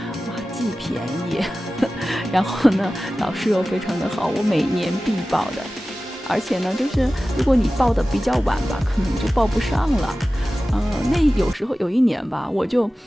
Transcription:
Already playing: steel-string acoustic guitar A#2 F3 A#3 C#4 F4, string section F3 A#3 C#4 A#4 C#5, supersaw synth A#3 C#4 F4 C#5 F5, riser
0.13 steel-string acoustic guitar A#2 F3 A#3 C#4 F4, supersaw synth A#3 C#4 F4 C#5 F5, open hi-hat
0.26 closed hi-hat
0.38 snare, closed hi-hat
0.49 supersaw synth A#3 C#4 F4 C#5 G#5, closed hi-hat
0.61 open hi-hat
0.73 cross-stick, closed hi-hat
0.84 steel-string acoustic guitar A#2 F3 A#3 C#4 D#4, snare, closed hi-hat
0.96 supersaw synth A#3 C#4 F4 C#5 F5, cross-stick, closed hi-hat
1.08 open hi-hat
1.20 closed hi-hat
1.30 steel-string acoustic guitar A#2 F3 A#3 C#4 F4, supersaw synth A#3 C#4 F4 C#5 F5, snare, closed hi-hat
1.55 open hi-hat
1.66 supersaw synth A#3 C#4 F4 C#5 F5, closed hi-hat
1.78 snare, open hi-hat
1.90 closed hi-hat
2.00 steel-string acoustic guitar A#2 F3 A#3 C#4 F4, supersaw synth A#3 C#4 F4 C#5 F5, open hi-hat
2.13 closed hi-hat
2.25 snare, closed hi-hat
2.37 supersaw synth A#3 C#4 F4 C#5 G#5, closed hi-hat
2.48 open hi-hat
2.60 cross-stick, closed hi-hat
2.71 steel-string acoustic guitar A#2 F3 A#3 C#4 D#4, snare, closed hi-hat
2.84 supersaw synth A#3 C#4 F4 C#5 F5, cross-stick, closed hi-hat
2.95 open hi-hat
3.07 closed hi-hat
3.18 steel-string acoustic guitar F3 G#3 C4 F4, string section G#3 C4 G#4 C5, supersaw synth G#3 C4 F4 C5 F5, snare, closed hi-hat
3.42 snare, open hi-hat
3.54 supersaw synth G#3 C4 F4 C5 F5, closed hi-hat
3.66 snare, closed hi-hat
3.88 steel-string acoustic guitar F3 G#3 C4 F4, supersaw synth G#3 C4 F4 C5 F5, snare, open hi-hat
4.01 closed hi-hat
4.11 steel-string acoustic guitar F3 G#3 C4 F4, supersaw synth G#3 C4 F4 C5 F5, snare, closed hi-hat
4.24 closed hi-hat
4.36 snare, open hi-hat
4.48 supersaw synth G#3 C4 F4 C5 F5, closed hi-hat
4.59 snare, closed hi-hat
4.71 closed hi-hat
4.82 steel-string acoustic guitar F3 G#3 C4 F4, supersaw synth G#3 C4 F4 C5 F5, snare, open hi-hat
4.95 closed hi-hat
5.05 steel-string acoustic guitar F3 G#3 C4 F4, supersaw synth G#3 C4 F4 C5 F5, string section A#4, snare, closed hi-hat
5.18 snare
5.30 snare, open hi-hat
5.41 supersaw synth G#3 C4 F4 C5 F5, snare, closed hi-hat
5.52 steel-string acoustic guitar F3 G#3 C4 F4, supersaw synth G#3 C4 F4 C5 F5, snare, open hi-hat
5.65 snare, closed hi-hat
5.76 snare, open hi-hat
5.88 supersaw synth G#3 C4 F4 C5 F5, snare, closed hi-hat
6.00 supersaw synth G#3 C4 F4 C5 F5
6.23 supersaw synth G#3 C4 F4 C5 F5
6.47 supersaw synth G#3 C4 F4 C5 F5, snare
6.62 snare
6.70 supersaw synth G#3 C4 F4 C5 F5
6.78 snare
6.94 detuned saw bass A#1, string section C#3 F3 A#3 F4 A#4, supersaw synth A#3 C#4 F4 C#5 F5, kick, closed hi-hat, crash, sub drop, shaker
7.06 shaker
7.17 open hi-hat
7.29 detuned saw bass A#1, supersaw synth A#3 C#4 F4 C#5 F5, closed hi-hat, shaker
7.40 kick, clap, closed hi-hat, shaker
7.53 shaker
7.64 detuned saw bass A#1, supersaw synth A#3 C#4 F4 C#5 F5, open hi-hat
7.76 closed hi-hat, shaker
7.87 kick, closed hi-hat, shaker
7.99 detuned saw bass A#1, supersaw synth A#3 C#4 F4 C#5 G#5, closed hi-hat, shaker
8.11 open hi-hat
8.23 cross-stick, closed hi-hat, shaker
8.34 kick, clap, closed hi-hat, shaker
8.46 detuned saw bass A#1, supersaw synth A#3 C#4 F4 C#5 F5, cross-stick, closed hi-hat, shaker
8.58 open hi-hat
8.70 closed hi-hat, shaker
8.81 detuned saw bass A#1, supersaw synth A#3 C#4 F4 C#5 F5, kick, closed hi-hat, shaker
8.93 closed hi-hat, shaker
9.05 open hi-hat
9.16 detuned saw bass A#1, supersaw synth A#3 C#4 F4 C#5 F5, closed hi-hat, shaker
9.28 kick, clap, open hi-hat, shaker
9.41 shaker
9.52 detuned saw bass A#1, supersaw synth A#3 C#4 F4 C#5 F5, open hi-hat
9.63 closed hi-hat, shaker
9.75 kick, closed hi-hat, shaker
9.87 detuned saw bass A#1, supersaw synth A#3 C#4 F4 C#5 G#5, closed hi-hat, shaker
9.98 open hi-hat
10.10 cross-stick, closed hi-hat, shaker
10.22 kick, clap, closed hi-hat, shaker
10.34 detuned saw bass A#1, supersaw synth A#3 C#4 F4 C#5 F5, cross-stick, closed hi-hat, shaker
10.45 open hi-hat
10.57 closed hi-hat, shaker
10.69 detuned saw bass F1, string section C3 G#3 G#4, supersaw synth G#3 C4 F4 C5 F5, kick, closed hi-hat, shaker
10.81 shaker
10.92 open hi-hat
11.04 detuned saw bass F1, supersaw synth G#3 C4 F4 C5 F5, closed hi-hat, shaker
11.16 kick, clap, closed hi-hat, shaker
11.28 shaker
11.39 detuned saw bass F1, supersaw synth G#3 C4 F4 C5 F5, open hi-hat

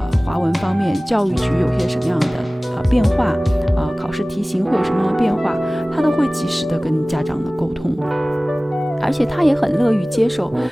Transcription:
Already playing: tine electric piano E3 B3 E4 G4 D5, soft synth lead F#5
0.12 upright bass G2, soft synth lead G5, kick, closed hi-hat, shaker
0.54 soft synth lead G5, finger snap, snare, closed hi-hat, shaker
0.95 closed hi-hat, shaker
1.19 shaker
1.30 tine electric piano B2 B3
1.36 upright bass B1, tine electric piano F#4 A4, closed hi-hat, shaker
1.42 tine electric piano D#5
1.79 closed hi-hat, shaker
2.02 closed hi-hat, shaker
2.21 finger snap, snare, closed hi-hat, shaker
2.44 snare
2.62 soft synth lead B4, closed hi-hat, shaker
2.85 kick, shaker
2.99 tine electric piano E3 B3
3.04 upright bass E2, tine electric piano F#4 G4, soft synth lead D5, kick, closed hi-hat, shaker
3.11 tine electric piano D5
3.46 upright bass D2, kick, closed hi-hat, shaker
3.68 kick
3.88 soft synth lead D5
4.65 tine electric piano E3 B3
4.70 tine electric piano D4 F#4
4.75 tine electric piano G4 A4
5.14 soft synth lead F#5
5.37 soft synth lead E5
5.98 soft synth lead D5
6.81 soft synth lead A4
7.16 soft synth lead G#4
7.23 soft synth lead A4
7.98 tine electric piano D3 D4
8.04 tine electric piano F#4 A4
8.11 tine electric piano B4
8.48 soft synth lead D5
8.71 soft synth lead F#5
8.90 soft synth lead E5
9.31 soft synth lead D5
9.72 soft synth lead D5
10.14 soft synth lead A4
10.52 tine electric piano B2 B3 D#4
10.56 tine electric piano C4 A4, soft synth lead B4

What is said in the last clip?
华文方面，教育局有些什么样的呃变化啊？考试题型会有什么样的变化？他都会及时的跟家长的沟通，而且他也很乐于接受